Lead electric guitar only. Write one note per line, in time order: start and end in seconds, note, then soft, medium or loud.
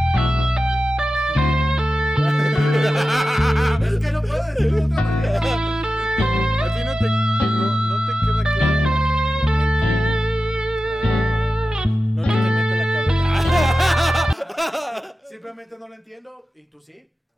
0.00 0.15 G5 medium
0.18 0.55 E5 medium
0.58 0.96 G5 medium
0.99 1.37 D5 medium
1.38 1.76 C5 medium
1.79 2.16 A4 medium
2.17 3.74 A4 medium
5.42 5.80 E4 medium
5.84 6.21 A4 medium
6.22 6.63 C5 medium
6.63 8.39 E5 medium
8.46 8.83 D5 medium
8.86 9.43 C5 medium
9.47 11.83 A4 medium
12.30 13.06 A4 medium
13.10 13.47 E4 medium
13.49 13.87 C5 medium
13.90 14.28 D5 medium